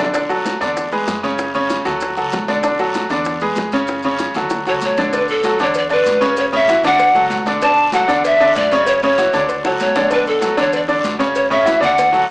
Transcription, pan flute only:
4.69 C#5
4.85 C#5
5.15 B4
5.30 A4
5.62 C#5
5.78 D5
5.92 B4
6.40 C#5
6.55 E5
6.86 F#5
7.63 A5
7.94 F#5
8.26 E5
8.56 D5
8.88 C#5
9.04 C#5
9.66 C#5
9.81 C#5
10.13 B4
10.28 A4
10.60 C#5
10.76 D5
11.37 C#5
11.51 E5
11.83 F#5

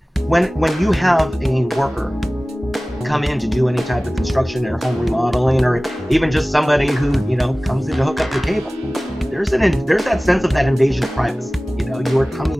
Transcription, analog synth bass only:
0.16 C#2
0.56 C#2
0.81 C#2
0.93 C#3
1.33 C#2
1.45 C#3
1.85 C#2
1.97 B1
2.10 A#1
2.23 B1
2.62 B1
2.88 B1
3.00 B2
3.40 B1
3.52 B2
3.92 C#2
4.04 E2
4.18 D#2
4.30 E2
4.70 E2
4.95 E2
5.07 E3
5.47 E2
5.59 E3
5.99 F#2
6.11 F#1
6.25 G1
6.37 G#1
6.76 G#1
7.02 G#1
7.14 G#2
7.54 G#1
7.66 G#2
7.80 G#1
7.92 D#2
8.18 B1
8.31 C2
8.44 C#2
8.83 C#2
9.09 C#2
9.21 C#3
9.60 C#2
9.73 C#3
10.12 C#2
10.25 B1
10.38 A#1
10.51 B1
10.90 B1
11.16 B1
11.28 B2
11.68 B1
11.80 B2
12.19 C#2
12.32 E2
12.45 D#2

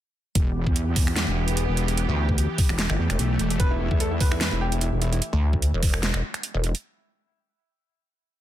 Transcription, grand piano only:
3.60 B4
3.71 E4
3.80 E4
3.91 E4
4.00 A4
4.11 E4
4.20 B4
4.32 E4
4.41 B4
4.52 E4
4.61 G4
4.72 E4
4.81 E4
5.01 E4
5.13 E4

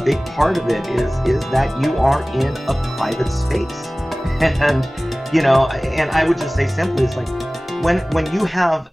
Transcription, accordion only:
Already playing: C3 A3
0.12 E4 G4
2.40 D3 B3
4.69 C4 F4 A4
6.97 G4

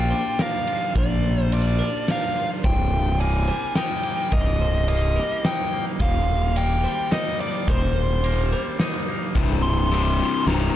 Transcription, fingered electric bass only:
Already playing: A#1
0.95 A#1
2.64 C1
4.33 C1
6.00 D#1
7.68 D#1
9.35 C1
10.47 C1

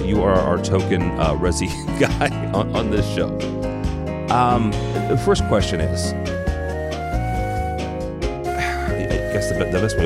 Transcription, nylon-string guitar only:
Already playing: C3 A#3 D4 E4
0.15 A#3 D4 E4
0.35 G3
0.56 A#3 D4 E4
1.00 F#3 C#4 E4
1.22 D3
1.87 F#3 C#4 E4
2.09 A2
2.31 F#3 C#4 E4
2.75 F#3 C4 D#4
2.97 G#2
3.63 F#3 C4 D#4
3.84 D#3
4.06 F#3 C4 D#4
4.50 G#3 C#4 F4
4.73 A#2
4.94 G#3 C#4 F4
5.37 G#3 C#4 F4
5.58 F3
6.03 G#3 C#4 F4
6.46 D#3 C#4 F#4 A#4
6.68 C#4 F#4 A#4
7.11 F#3 C4 D#4
7.34 G#2
7.79 F#3 C4 D#4
8.22 C#3 C4 F4 G#4
8.45 C4 F4 G#4
8.89 C4 F4 G#4
9.11 G#2
9.55 C4 F4 G#4
9.98 F3 B3 D#4 G#4

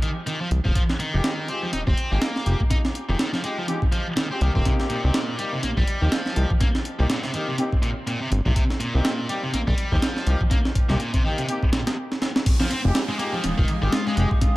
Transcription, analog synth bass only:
0.51 C2
0.65 D#1
1.14 F1
1.73 D#1
1.87 D#1
2.12 G#1
2.46 F1
3.09 F1
4.41 C2
4.55 D#1
5.04 C2
5.63 A#1
5.77 A#1
6.02 D#2
6.36 C2
6.99 C2
8.32 G1
8.46 A#1
8.95 C2
9.54 A#1
9.68 A#1
9.92 D#2
10.26 C2
10.90 C2
12.85 F1
13.44 D#1
13.58 D#1
13.82 G#1
14.17 F1

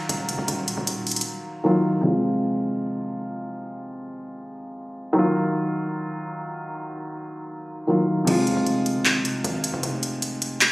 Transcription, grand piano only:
Already playing: D#3 F#3 A#3 F4
1.64 D#3 F#3 A#3 F4
2.01 C3 F3 G#3
2.07 F4
5.13 D#3 F#3 A#3
5.18 F4
7.87 D#3 F#3 A#3 F4
8.25 C3 F3 G#3
8.30 F4

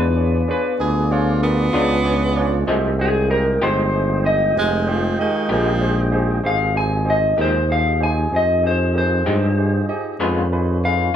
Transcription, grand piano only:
0.16 D4 F4 G#4 C#5
0.48 D4 F4 G#4 C#5
0.80 D4 F4 G#4 B4
1.11 D4 F4 G#4 C#5
1.42 D4 F4 G#4 A#4
1.74 D4 F4 G#4 C#5
2.04 D4 F4 G#4 C#5
2.36 D4 F4 G#4 C#5
2.67 D#4 G4 G#4 C5
2.99 D#4 G4 G#4 C5
3.30 D#4 G4 G#4 C5
3.62 D#4 G4 G#4 C5
3.94 D#4 G4 G#4 C5
4.24 D#4 G4 G#4 D#5
4.55 D#4 G4 G#4 C5
4.87 D#4 G4 G#4 C5
5.19 D#4 G4 G#4 D#5
5.50 D#4 G4 G#4 A#4
5.81 D#4 G4 G#4 C5
6.12 D#4 G4 G#4 C5
6.44 D#4 G4 G#4 C5
6.74 D#4 G4 G#4 C5
7.05 D#4 G4 G#4 C5
7.37 D#4 G4 G#4 A#4
7.69 D#4 G4 G#4 C5
8.00 D#4 G4 G#4 C5
8.31 D#4 G4 G#4 C5
8.63 D#4 G4 G#4 D#5
8.94 D#4 G4 G#4 A#4
9.26 D#4 G4 G#4 C5
9.58 D#4 G4 G#4 C5
9.89 D#4 G4 G#4 D#5
10.20 D#4 F4 G#4 B4
10.52 D#4 F4 G#4 B4
10.84 D#4 F4 G#4 B4

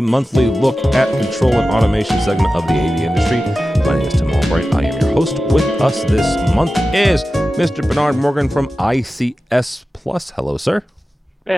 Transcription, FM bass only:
0.35 C#2
0.65 C#3
0.84 C#3
0.94 C#3
1.13 C#3
1.42 C#2
1.52 F#1
1.72 G#1
1.81 G#1
2.10 A#1
2.39 A1
2.68 G#1
2.98 G#2
3.17 G#2
3.27 G#2
3.46 G#2
3.76 G#1
3.85 A#1
4.05 A#1
4.14 A#1
4.44 A#1
4.72 D2
5.02 C#2
5.31 C#3
5.50 C#3
5.60 C#3
5.79 C#3
6.09 C#2
6.18 F#1
6.38 G#1
6.47 G#1
6.77 A#1
7.05 A1
7.35 G#1
7.64 G#2
7.83 G#2
7.93 G#2
8.12 G#2
8.41 G#1
8.51 A#1
8.71 A#1
8.80 A#1
9.10 G#1
9.39 A1

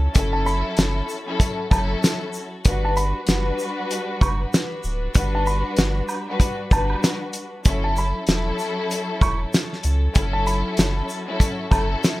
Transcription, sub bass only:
0.16 F#1
0.78 F#1
1.71 F#1
2.66 G1
3.28 F#1
4.21 F#1
4.84 D1
5.15 G1
5.78 G1
6.71 G1
7.66 F#1
8.28 E1
9.21 E1
9.84 C#2
10.16 F#1
10.78 F#1
11.71 F#1

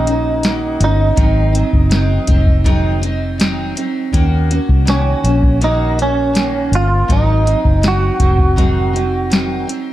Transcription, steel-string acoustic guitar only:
0.06 A#3 C#4 F#4
0.43 D#3 A#3 C#4 F#4
0.80 A#3 C#4 F#4
1.16 G#2 D#3 F#3 C4 D#4
1.53 F#3 C4 D#4
1.90 D#3 F#3 C4 D#4
2.27 F#3 C4 D#4
2.64 G#2 D#3 F#3 C4 D#4
3.01 F#3 C4 D#4
3.38 D#3 F#3 C4 D#4
3.75 F#3 C4 D#4
4.13 D#3 A#3 C#4 F#4
4.50 A#3 C#4 F#4
4.85 D#3 A#3 C#4 F#4
5.24 A#3 C#4 F#4
5.61 D#3 A#3 C#4 F#4
5.98 C#4 F#4
6.02 A#3
6.34 D#3 A#3 C#4 F#4
6.73 A#3 C#4
7.08 G#2 D#3 F#3 C4 D#4
7.46 F#3 C4 D#4
7.81 D#3 F#3 C4 D#4
8.19 F#3 C4 D#4
8.56 G#2 D#3 F#3 C4 D#4
8.93 F#3 C4 D#4
9.30 D#3 F#3 C4 D#4
9.67 F#3 C4 D#4

